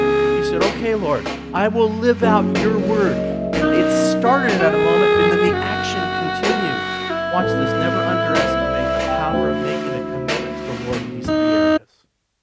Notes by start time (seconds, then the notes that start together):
Already playing: C#2 E3 B3 C#4 D#4 G#4
0.61 brush sweep, snare, hi-hat pedal
1.26 snare
1.57 F#2, brush sweep
2.22 F#3 A#3 C#4 E4 G#4
2.55 C#2 A#4, brush sweep, snare, hi-hat pedal
2.81 C#5
3.06 D#5
3.32 E5
3.53 B1 F#3 B3 C#4 A#4 D#5, brush sweep, snare
3.62 D#4
4.25 F#4
4.49 brush sweep, snare, hi-hat pedal
4.60 G#4
4.82 D#2
5.14 F#2
5.46 F#1, brush sweep
5.53 F#4
6.43 brush sweep, snare, hi-hat pedal
6.48 F#4
7.10 E4
7.38 A1 G3 C4 E4 B4, brush sweep
7.43 A4
8.35 C2 C5, brush sweep, snare, hi-hat pedal
8.62 D5
8.85 E5
8.99 snare
9.08 G5
9.29 D2 E3 A3 C5, brush sweep
9.33 D4 F#4
10.28 brush sweep, snare, hi-hat pedal
10.90 B2, snare
11.24 E2, brush sweep
11.28 D#4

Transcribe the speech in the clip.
He said, Okay, Lord, I will live out your word. And it started at a moment, and then the action continued. Watch this. Never underestimate the power of making a commitment to the Lord in these three areas.